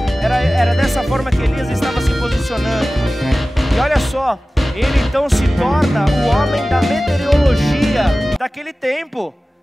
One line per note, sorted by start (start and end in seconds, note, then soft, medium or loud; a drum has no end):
0.00 0.19 G#3 medium
0.00 0.19 B3 medium
0.00 0.20 D4 medium
0.00 0.20 F4 medium
0.08 1.04 D5 medium
0.08 kick medium
0.08 closed hi-hat medium
0.22 0.47 B1 medium
0.22 closed hi-hat soft
0.33 closed hi-hat medium
0.47 0.80 F2 medium
0.58 1.23 G#3 medium
0.58 1.23 B3 medium
0.58 1.23 D4 medium
0.58 1.23 F4 medium
0.58 closed hi-hat medium
0.71 closed hi-hat soft
0.82 0.96 G1 medium
0.82 snare medium
0.82 closed hi-hat medium
0.96 closed hi-hat soft
1.07 1.20 B1 medium
1.07 open hi-hat medium
1.21 closed hi-hat soft
1.32 1.68 C2 loud
1.32 2.19 F3 medium
1.32 2.19 A#3 medium
1.32 2.19 D#4 medium
1.32 2.19 G4 medium
1.32 kick loud
1.32 closed hi-hat medium
1.46 kick medium
1.46 closed hi-hat soft
1.57 closed hi-hat soft
1.71 1.82 G2 medium
1.71 closed hi-hat soft
1.82 2.34 A#4 medium
1.82 muted fretless electric bass stroke soft
1.82 snare loud
1.82 closed hi-hat medium
1.96 2.30 C2 medium
1.96 closed hi-hat soft
2.07 kick medium
2.07 open hi-hat medium
2.21 closed hi-hat soft
2.32 2.45 C2 medium
2.32 2.81 C5 medium
2.32 kick medium
2.32 closed hi-hat medium
2.46 muted fretless electric bass stroke soft
2.46 closed hi-hat soft
2.56 2.81 C2 medium
2.56 3.22 F3 medium
2.56 3.22 A#3 medium
2.56 3.22 D#4 medium
2.56 3.23 G4 medium
2.56 closed hi-hat medium
2.71 closed hi-hat soft
2.82 3.06 D5 medium
2.82 snare medium
2.82 closed hi-hat medium
2.96 3.06 A#1 medium
2.96 snare soft
2.96 closed hi-hat soft
3.07 3.30 C5 medium
3.07 muted fretless electric bass stroke soft
3.07 open hi-hat medium
3.21 3.31 C3 medium
3.32 3.42 C2 medium
3.32 3.41 A#3 medium
3.32 3.41 C4 medium
3.32 3.41 D#4 medium
3.32 3.41 A#4 medium
3.32 3.41 C5 medium
3.32 3.41 D#5 medium
3.32 kick medium
3.32 snare medium
3.57 3.67 C2 medium
3.57 3.66 A#3 medium
3.57 3.66 C4 medium
3.57 3.66 D#4 medium
3.57 3.66 A#4 medium
3.57 3.66 C5 medium
3.57 3.66 D#5 medium
3.57 kick medium
3.57 snare medium
3.70 3.79 C2 medium
3.70 3.78 A#3 medium
3.70 3.78 C4 medium
3.70 3.78 D#4 medium
3.70 3.79 A#4 medium
3.70 3.79 C5 medium
3.70 3.79 D#5 medium
3.70 kick medium
3.70 snare medium
3.95 4.04 C2 medium
3.95 4.03 A#3 medium
3.95 4.03 C4 medium
3.95 4.03 D#4 medium
3.95 4.04 A#4 medium
3.95 4.04 C5 medium
3.95 4.04 D#5 medium
3.95 kick medium
3.95 snare medium
4.57 4.67 C2 loud
4.57 4.66 A#3 medium
4.57 4.66 C4 medium
4.57 4.66 D#4 medium
4.57 4.66 A#4 medium
4.57 4.67 C5 medium
4.57 4.66 D#5 medium
4.57 kick medium
4.57 snare medium
4.82 4.92 C2 medium
4.82 4.91 A#3 medium
4.82 4.91 C4 medium
4.82 4.91 D#4 medium
4.82 4.92 A#4 medium
4.82 4.92 C5 medium
4.82 4.92 D#5 medium
4.82 kick medium
4.82 snare medium
4.96 5.04 C2 medium
4.96 5.04 A#3 medium
4.96 5.04 C4 medium
4.96 5.04 D#4 medium
4.96 5.04 A#4 medium
4.96 5.04 C5 medium
4.96 5.04 D#5 medium
4.96 kick medium
4.96 snare medium
5.32 5.55 F2 loud
5.32 5.75 F3 medium
5.32 5.46 G#3 medium
5.32 5.75 A#3 medium
5.32 5.45 C4 medium
5.32 5.45 D#4 medium
5.32 5.76 D#4 medium
5.32 5.45 G4 medium
5.32 5.76 G4 medium
5.32 kick loud
5.32 crash medium
5.32 muted conga soft
5.46 muted clean electric guitar stroke soft
5.46 kick medium
5.46 closed hi-hat soft
5.57 5.73 F3 medium
5.57 muted clean electric guitar stroke soft
5.57 closed hi-hat medium
5.57 muted conga soft
5.57 high conga medium
5.71 5.84 F2 medium
5.71 5.80 G#3 medium
5.71 5.81 C4 medium
5.71 5.81 D#4 medium
5.71 5.81 G4 medium
5.82 6.29 D3 medium
5.82 6.68 F3 medium
5.82 6.69 A#3 medium
5.82 6.69 G4 medium
5.82 6.69 D#5 medium
5.82 muted clean electric guitar stroke soft
5.82 snare loud
5.82 closed hi-hat medium
5.82 high conga loud
5.95 muted clean electric guitar stroke soft
6.07 6.21 G#3 medium
6.07 6.20 C4 medium
6.07 6.20 D#4 medium
6.07 6.20 G4 medium
6.07 6.32 D5 medium
6.07 kick medium
6.07 open hi-hat medium
6.21 muted clean electric guitar stroke soft
6.21 snare soft
6.32 6.55 G#2 medium
6.32 6.58 D#5 medium
6.32 muted clean electric guitar stroke soft
6.32 kick medium
6.32 closed hi-hat medium
6.32 muted conga soft
6.46 6.56 G#3 soft
6.46 6.56 C4 medium
6.46 6.57 D#4 medium
6.46 6.57 G4 medium
6.46 closed hi-hat soft
6.57 7.04 F5 medium
6.57 muted clean electric guitar stroke soft
6.57 closed hi-hat medium
6.71 6.81 F2 medium
6.82 6.96 G#3 medium
6.82 6.95 C4 medium
6.82 6.95 D#4 medium
6.82 6.95 G4 medium
6.82 snare loud
6.82 closed hi-hat medium
6.82 high conga medium
6.96 muted clean electric guitar stroke soft
6.96 muted fretless electric bass stroke soft
6.96 closed hi-hat soft
7.07 7.20 F2 medium
7.07 7.32 C5 medium
7.07 open hi-hat medium
7.07 muted conga soft
7.21 7.31 C4 soft
7.21 7.33 D#4 soft
7.21 7.32 G4 medium
7.21 muted fretless electric bass stroke soft
7.21 closed hi-hat soft
7.32 7.55 D2 loud
7.32 7.75 C3 medium
7.32 7.75 F3 medium
7.32 7.46 F3 medium
7.32 7.76 A#3 medium
7.32 7.45 C4 medium
7.32 7.45 D4 medium
7.32 7.76 D4 medium
7.32 7.44 G#4 medium
7.32 8.04 D5 medium
7.32 kick loud
7.32 closed hi-hat medium
7.32 muted conga soft
7.45 muted clean electric guitar stroke soft
7.45 kick medium
7.45 closed hi-hat soft
7.57 7.72 D3 medium
7.57 muted clean electric guitar stroke soft
7.57 closed hi-hat medium
7.57 muted conga soft
7.57 high conga medium
7.70 7.82 D2 medium
7.70 7.81 F3 medium
7.70 7.81 C4 medium
7.70 7.81 D4 medium
7.70 7.82 G#4 medium
7.82 8.28 A1 medium
7.82 8.32 C3 medium
7.82 8.30 F3 medium
7.82 8.31 A#3 medium
7.82 8.32 C4 medium
7.82 muted clean electric guitar stroke soft
7.82 snare loud
7.82 closed hi-hat medium
7.82 high conga medium
7.96 muted clean electric guitar stroke soft
7.96 closed hi-hat soft
8.07 8.21 F3 medium
8.07 8.21 C4 medium
8.07 8.20 D4 medium
8.07 8.20 G#4 medium
8.07 8.32 D#5 medium
8.07 kick medium
8.07 closed hi-hat medium
8.21 muted clean electric guitar stroke soft
8.21 closed hi-hat soft
8.32 8.36 G1 loud
8.32 8.36 F3 medium
8.32 8.36 A#3 medium
8.32 8.36 D#4 medium
8.32 8.36 G4 medium
8.32 muted clean electric guitar stroke soft
8.32 closed hi-hat medium
8.32 muted conga soft